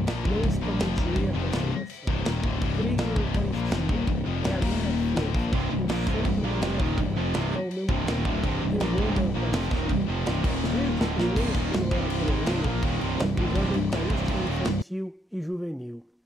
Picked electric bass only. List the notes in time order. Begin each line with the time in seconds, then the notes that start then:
0.08 A#1
0.25 C1
0.43 C1
0.62 A#1
0.81 F1
0.98 D#1
1.16 C1
1.36 F1
1.55 C1
2.07 C1
2.26 D#1
2.44 D1
2.62 C1
2.82 C1
3.00 A#1
3.17 C1
3.34 C1
3.53 A#1
3.71 F1
3.89 D#1
4.07 C1
4.26 F1
4.44 C1
4.63 D#1
5.17 D1
5.35 A#1
5.53 C1
5.71 C1
5.89 A#1
6.07 C1
6.25 C1
6.43 A#1
6.62 F1
6.79 D#1
6.98 C1
7.17 F1
7.36 C1
7.89 C1
8.08 D#1
8.25 D1
8.44 C1
8.62 C1
8.81 A#1
8.98 C1
9.16 C1
9.35 A#1
9.53 F1
9.71 D#1
9.89 C1
10.08 F1
10.26 C1
10.44 D#1
10.99 D1
11.18 A#1
11.36 C1
11.55 D#1
11.74 C1
11.91 C1
12.28 G#1
12.46 C1
12.64 A#1
12.83 D#1
13.01 C1
13.19 C1
13.37 D1
13.56 C1
13.74 C1
13.93 D1
14.10 C1
14.28 C1
14.47 D#1
14.66 C1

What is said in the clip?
não escamoteei a consagração. Creio na Eucaristia, é a minha força, o centro da minha vida, é o meu tudo. Eu amo a Eucaristia. Desde criança, quando eu era coroinha, da cruzada eucarística infantil e juvenil.